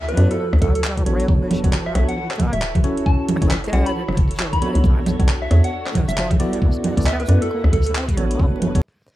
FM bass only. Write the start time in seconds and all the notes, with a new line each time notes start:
Already playing: D2
0.17 F#2
0.53 D2
0.62 D2
1.06 A1
1.28 G1
1.64 G1
1.95 B1
2.53 D1
3.42 F#1
3.73 B1
4.08 F#1
4.17 F#1
4.75 C#2
4.84 B1
5.20 B1
5.51 E2
6.08 F#1
6.97 D2
7.28 F#2
7.64 D2
7.73 D2
8.17 A1
8.39 G1
8.75 G1